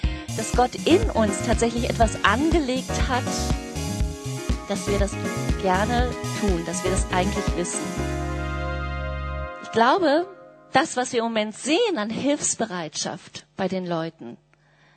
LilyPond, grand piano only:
\new Staff \with { instrumentName = "Grand piano" } { \time 4/4 \key des \major \tempo 4 = 121 r4. r16 <aes c' ees' f'>16 r8 <aes c' ees' f'>4. | r4. r16 <bes des' ees' ges'>16 r8 <bes des' ees' ges'>4 r8 | r4. r16 <bes des' f' aes'>16 r8 <bes des' f' aes'>4 r8 | r4. r16 <des' ees' ges' aes'>16 r8. <des' ees' ges' aes'>8 r16 <aes c' ees' f'>8 |
<aes c' ees' f'>1~ | <aes c' ees' f'>1 | }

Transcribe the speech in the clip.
dass Gott in uns tatsächlich etwas angelegt hat, dass wir das gerne tun, dass wir das eigentlich wissen. Ich glaube, das, was wir im Moment sehen an Hilfsbereitschaft bei den Leuten,